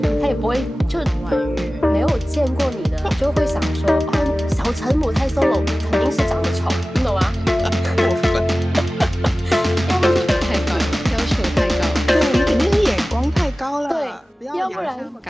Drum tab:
HH |----------------|xxxxxxxxxxxxxxxx|xxxxxxxxxxxxxxxx|xxxxxxxxxxxxxxxx|
SD |o---o---o---o---|o---o---o---o---|o---o---o---o-o-|o-o-o-o-o-o-o-o-|
BD |o-----o-o-------|o-----o-o-o-----|o--o--o-o-------|o-----o-o-o-----|

HH |xxxxxxxxxxxxxxxx|xxxxxxxxxxxxxxxx|xxxxxxxx--------|
SD |o-o-o-o-o-oooooo|oooooooooooooooo|oooooo--o-------|
BD |o-----o-o-------|o-----o-o-o-----|o--o----o-------|